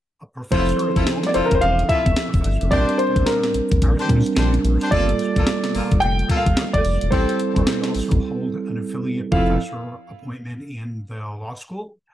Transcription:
0.51 F1 F3 C4 E4 F4 A4 C5, kick, closed hi-hat
0.69 closed hi-hat
0.79 closed hi-hat
0.96 G1 E4 F4 A4, kick, closed hi-hat
1.07 snare, closed hi-hat
1.23 D5, snare, closed hi-hat
1.34 F1 E4 F4 A4 C5, closed hi-hat
1.45 A#4
1.51 F1 C5, kick, closed hi-hat
1.61 E1 F5, closed hi-hat
1.79 closed hi-hat
1.89 E4 F4 A4 E5, kick, closed hi-hat
2.06 F1, kick, closed hi-hat
2.16 snare, closed hi-hat
2.34 F1, kick, closed hi-hat
2.44 G1, closed hi-hat
2.61 F1, closed hi-hat
2.71 A#1 G3 C4 D4 G4 A#4 C5 D5, kick, closed hi-hat
2.89 closed hi-hat
2.98 C5, closed hi-hat
3.16 A1, kick, closed hi-hat
3.26 A#4, snare, closed hi-hat
3.43 snare, closed hi-hat
3.54 A#1, closed hi-hat
3.71 A#1, kick, closed hi-hat
3.82 A#1, kick, closed hi-hat
3.99 D4 G4 C5, closed hi-hat
4.08 A#2 G3 C4 D4 A#4, kick, closed hi-hat
4.26 closed hi-hat
4.36 A#1 D4 G4 C5, snare, closed hi-hat
4.54 closed hi-hat
4.65 A#1, closed hi-hat
4.81 D4 G4 C5, closed hi-hat
4.91 G1 G3 A#3 F4 A4 D5, kick, closed hi-hat
5.09 closed hi-hat
5.19 closed hi-hat
5.36 A1 A#3 F4 A4, kick, closed hi-hat
5.47 snare, closed hi-hat
5.64 snare, closed hi-hat
5.74 G1 A#3 F4 A4, open hi-hat
5.91 G1, kick, closed hi-hat
6.00 F1 G5, closed hi-hat
6.19 closed hi-hat
6.29 A#3 F4 A4, kick, closed hi-hat
6.37 F5
6.46 G1, kick, closed hi-hat
6.57 snare, closed hi-hat
6.73 G1 D5, kick, closed hi-hat
6.85 F1, closed hi-hat
7.01 E1, closed hi-hat
7.11 A1 G3 C4 E4 G4 A4 C5, kick, closed hi-hat
7.29 closed hi-hat
7.39 closed hi-hat
7.56 G1, kick, closed hi-hat
7.67 snare, closed hi-hat
7.84 snare, closed hi-hat
7.94 A1, open hi-hat
8.11 A1, kick, closed hi-hat
9.32 F1 F3 C4 E4 F4 A4 F5, kick

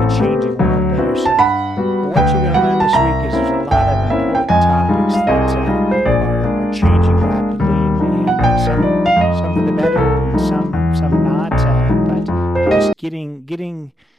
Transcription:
Already playing: A1 A2 C4 A4
0.20 A3 B3 C4 G4
0.59 D2 F#3
0.98 B3 C4 D4 E4 F#4
1.25 A5
1.38 G2 F#5 B5
1.77 G3 B3 F#4
2.16 D2 B4 G5
2.54 G3 B3 F#4 F#5
2.80 A5
2.93 C2 E5 A#5
3.33 A#3 C4 C#4 E4
3.71 G1 E5 G5
4.10 A#3 C4 C#4 E4 E5
4.35 G5
4.49 F2 D#5 G#5
4.89 G3 G#3 D#4 F4
5.14 F5
5.27 C2 C3 G#4 D#5
5.67 G3 G#3 D#4 F4
5.91 C5
6.05 A#1 G#4 D5
6.44 G#3 A#3 D4
6.82 F1 F2
7.21 G#3 A#3 D4
7.60 D#2 G3
8.00 F3 G3 D4 D#4
8.27 F#5
8.39 A#1
8.44 G5
8.67 A#4
8.77 F3 G3 D4 D#4
8.83 D5
9.06 F5
9.16 F2
9.21 D#5
9.55 F3 G3 A3 D#4
9.83 B4
9.95 C2 A4
10.34 F3 G3 A3 D#4
10.73 E2
11.12 E3 F#3 G#3 D#4
11.51 B1
11.89 E3 F#3 G#3 D#4
12.28 F2 F3
12.55 C5
12.66 G#3 A#3 D#4 F4 G4
12.71 D#5

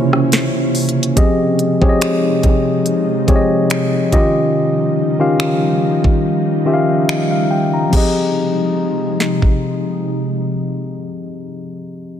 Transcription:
Already playing: C3 C#3 A#3 C#4 E4 F4 G4 C5 C#5 E5
0.13 cross-stick
0.32 snare, closed hi-hat
0.75 closed hi-hat, open hi-hat
0.89 closed hi-hat
1.03 closed hi-hat
1.16 C3 F3 G#3 C4 D#4 G4 G#4 D#5, kick, closed hi-hat
1.59 closed hi-hat
1.81 F3 C4 G4 G#4 C#5, kick
1.89 D#5
2.01 finger snap, closed hi-hat
2.43 kick, closed hi-hat
2.86 closed hi-hat
3.27 F3 C4 G4 G#4 C#5, kick, closed hi-hat
3.36 D#5
3.70 finger snap, closed hi-hat
4.12 C#3 D#3 F3 G3 C#4 D#4 F4 G4 D#5, kick, closed hi-hat
5.19 D#3 C#4 F4 G4 F5
5.40 finger snap
6.04 kick
6.65 D#3 C#4 F4 G4 E5
6.74 F5
7.09 finger snap
7.31 F5
7.51 G5
7.74 A#5
7.89 F3 C4 G4, kick
7.93 C3 F3 G#3 D#4 G#4 D#5, crash
9.20 snare
9.42 kick

